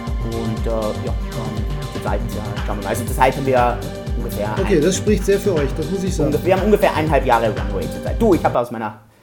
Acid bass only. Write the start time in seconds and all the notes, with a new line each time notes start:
0.07 G2
0.20 A#2
0.32 F2
0.45 A#2
0.57 G3
0.82 G3
0.95 G2
1.07 G2
1.20 G3
1.32 A#2
1.45 D3
1.57 G2
1.70 D3
1.82 G2
1.95 G2
2.07 G2
2.20 A#2
2.32 F2
2.45 A#2
2.57 G3
2.82 G3
2.95 G2
3.07 G2
3.20 G3
3.45 A#2
3.57 G3
3.70 F2
3.82 F3
4.07 G2
4.20 A#2
4.32 F2
4.45 A#2
4.57 G3
4.82 G3
4.95 G2
5.07 G2
5.20 G3
5.45 A#2
5.57 G3
5.70 F2
5.82 F3
6.07 G2
6.20 A#2
6.32 F2
6.45 A#2
6.57 G3
6.82 G3
6.95 G2
7.07 G2
7.20 G3
7.45 A#2
7.57 G3
7.70 F2
7.82 F3
8.07 G2
8.20 A#2
8.32 F2
8.45 A#2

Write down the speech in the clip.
und äh, ja, ähm, zurzeit äh, schauen wir mal. Also zurzeit haben wir ungefähr. Okay, ein, das spricht sehr für euch, das muss ich sagen. wir haben ungefähr eineinhalb Jahre Runway zurzeit. Du, ich habe aus meiner,